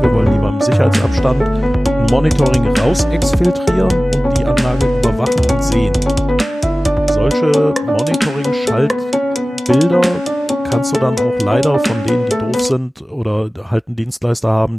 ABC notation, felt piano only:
X:1
M:4/4
L:1/16
Q:1/4=132
K:Glyd
V:1 name="Felt piano"
[B,B]2 [Cc]3 [Dd]2 [Cc]3 [B,B]2 [A,A]2 [B,B]2 | [Cc]2 [B,B]3 [Cc]2 [B,B] [Cc]2 [Dd]2 [Cc]2 [Cc]2 | [A,A]2 [B,B]3 [Cc]2 [Dd] C2 [B,B]2 [A,A]2 [B,B]2 | [Cc]2 [B,B]3 [Cc]2 [B,B] [Dd]2 [Ee]2 [Dd]2 [Dd]2 |
[B,B]2 [Cc]3 [Dd]2 [Cc]3 [B,B]2 [A,A]2 [B,B]2 | [Cc]2 [B,B]3 [Cc]2 [B,B] [Cc]2 [Dd]2 [Cc]2 [Cc]2 | [A,A]2 [B,B]3 [Cc]2 [Dd] z2 [B,B]2 [A,A]2 [B,B]2 |]